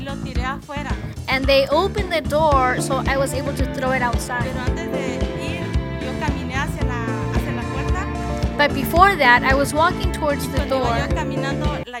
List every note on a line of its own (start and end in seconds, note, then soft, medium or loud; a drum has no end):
0.08 0.28 A1 medium
0.08 open hi-hat medium
0.08 muted conga soft
0.23 high conga medium
0.35 0.56 A1 loud
0.35 kick loud
0.35 closed hi-hat medium
0.35 muted conga soft
0.35 low conga medium
0.62 open hi-hat medium
0.62 muted conga soft
0.76 0.86 A1 medium
0.90 1.10 A2 loud
0.90 kick loud
0.90 snare loud
0.90 closed hi-hat medium
0.90 muted conga soft
1.03 high conga medium
1.16 open hi-hat medium
1.16 low conga medium
1.31 1.44 A1 medium
1.31 snare soft
1.42 1.64 C2 loud
1.42 kick loud
1.42 closed hi-hat medium
1.42 muted conga soft
1.70 1.91 D2 medium
1.70 open hi-hat medium
1.70 muted conga soft
1.84 high conga medium
1.98 2.18 F2 medium
1.98 kick loud
1.98 snare loud
1.98 closed hi-hat medium
2.24 2.44 C#2 medium
2.24 open hi-hat medium
2.24 muted conga soft
2.24 low conga medium
2.39 high conga medium
2.51 2.72 D2 loud
2.51 6.78 C3 medium
2.51 2.69 D3 medium
2.51 6.78 F3 medium
2.51 2.69 A3 medium
2.51 6.78 A3 medium
2.51 2.70 C4 medium
2.51 4.65 D4 loud
2.51 2.70 E4 medium
2.51 2.70 F4 loud
2.51 kick loud
2.51 crash loud
2.51 low conga medium
2.77 3.49 D3 medium
2.77 3.50 A3 medium
2.77 3.50 C4 medium
2.77 3.50 E4 medium
2.77 3.50 F4 medium
2.77 open hi-hat medium
2.77 muted conga soft
2.92 3.02 D2 loud
3.06 3.26 D3 loud
3.06 kick loud
3.06 snare loud
3.06 closed hi-hat medium
3.19 high conga medium
3.32 open hi-hat medium
3.32 muted conga soft
3.32 low conga medium
3.46 3.56 D2 medium
3.46 snare soft
3.58 3.80 F2 medium
3.58 kick loud
3.58 closed hi-hat medium
3.86 4.06 C2 loud
3.86 open hi-hat medium
3.99 high conga medium
4.13 kick loud
4.13 snare loud
4.13 closed hi-hat medium
4.39 4.60 A1 loud
4.39 open hi-hat medium
4.39 low conga medium
4.54 high conga medium
4.66 4.87 F2 loud
4.66 4.84 F3 medium
4.66 4.84 C4 medium
4.66 4.85 E4 medium
4.66 6.80 E4 loud
4.66 4.85 G4 medium
4.66 4.85 A4 medium
4.66 kick loud
4.66 closed hi-hat medium
4.66 muted conga soft
4.66 low conga medium
4.92 5.64 F3 medium
4.92 5.64 C4 medium
4.92 5.64 E4 medium
4.92 5.65 G4 medium
4.92 5.65 C5 medium
4.92 open hi-hat medium
4.92 muted conga soft
5.07 5.17 F2 medium
5.21 5.41 F3 loud
5.21 kick loud
5.21 snare loud
5.21 closed hi-hat medium
5.34 high conga medium
5.47 open hi-hat medium
5.47 low conga medium
5.61 5.71 A2 medium
5.61 snare soft
5.73 5.94 C2 loud
5.73 kick loud
5.73 closed hi-hat medium
5.73 muted conga soft
6.01 6.21 D2 medium
6.01 open hi-hat medium
6.15 high conga medium
6.28 6.48 E2 loud
6.28 kick loud
6.28 snare loud
6.28 closed hi-hat medium
6.28 muted conga soft
6.54 6.74 A1 loud
6.54 open hi-hat medium
6.54 muted conga soft
6.54 low conga medium
6.67 high conga medium
6.80 7.02 A#1 loud
6.80 6.99 A#2 medium
6.80 8.67 D3 medium
6.80 6.99 A#3 medium
6.80 8.67 A#3 medium
6.80 6.99 C4 medium
6.80 6.99 D4 medium
6.80 8.67 F4 loud
6.80 11.83 A4 medium
6.80 6.99 A4 loud
6.80 kick loud
6.80 closed hi-hat medium
6.80 muted conga soft
6.80 low conga medium
7.07 7.79 A#2 medium
7.07 7.79 A#3 medium
7.07 7.79 C4 medium
7.07 7.79 D4 medium
7.07 7.80 A4 medium
7.07 open hi-hat medium
7.22 7.32 A#1 medium
7.35 7.55 A#2 loud
7.35 kick loud
7.35 snare loud
7.35 closed hi-hat medium
7.35 muted conga soft
7.49 high conga medium
7.61 open hi-hat medium
7.61 low conga medium
7.76 7.89 C2 medium
7.76 snare soft
7.88 8.15 D2 loud
7.88 kick loud
7.88 closed hi-hat medium
7.88 muted conga soft
8.15 8.35 C2 loud
8.15 8.28 F5 medium
8.15 open hi-hat medium
8.28 8.55 D5 medium
8.28 high conga medium
8.42 8.63 A#1 loud
8.42 kick loud
8.42 snare loud
8.42 closed hi-hat medium
8.42 muted conga soft
8.56 8.81 A#4 medium
8.68 8.89 A1 loud
8.68 11.09 C#3 medium
8.68 11.09 G3 medium
8.68 9.11 A3 medium
8.68 9.12 C#4 medium
8.68 11.09 E4 medium
8.68 9.12 G4 medium
8.68 open hi-hat medium
8.68 low conga medium
8.83 high conga medium
8.96 9.16 A1 loud
8.96 kick loud
8.96 closed hi-hat medium
8.96 muted conga soft
8.96 low conga medium
9.23 9.94 A3 medium
9.23 9.95 C#4 medium
9.23 9.95 A4 medium
9.23 open hi-hat medium
9.23 muted conga soft
9.36 9.46 A1 medium
9.50 9.70 A2 loud
9.50 kick loud
9.50 snare loud
9.50 closed hi-hat medium
9.63 high conga medium
9.76 open hi-hat medium
9.76 muted conga soft
9.76 low conga medium
9.90 10.00 A1 medium
9.90 snare soft
10.02 10.23 C#2 loud
10.02 kick loud
10.02 closed hi-hat medium
10.02 muted conga soft
10.29 10.50 E2 loud
10.29 open hi-hat medium
10.43 high conga medium
10.57 10.77 G2 loud
10.57 kick loud
10.57 snare loud
10.57 closed hi-hat medium
10.70 10.83 G5 medium
10.83 11.04 C#2 medium
10.83 10.96 E5 medium
10.83 open hi-hat medium
10.83 muted conga soft
10.83 low conga medium
10.97 11.22 C#5 medium
10.97 high conga medium
11.08 11.30 D2 loud
11.08 11.83 C3 medium
11.08 11.27 D3 medium
11.08 11.83 F3 medium
11.08 11.28 A3 medium
11.08 11.83 D4 loud
11.08 11.28 E4 medium
11.08 11.28 F4 medium
11.08 11.28 C5 loud
11.08 kick loud
11.08 closed hi-hat medium
11.08 muted conga soft
11.08 low conga medium
11.36 11.83 D3 medium
11.36 11.83 A3 medium
11.36 11.83 E4 medium
11.36 11.83 F4 medium
11.36 11.83 C5 loud
11.36 open hi-hat medium
11.51 11.61 D2 medium
11.64 11.83 D3 loud
11.64 kick loud
11.64 snare loud
11.64 closed hi-hat medium
11.64 muted conga soft
11.77 high conga medium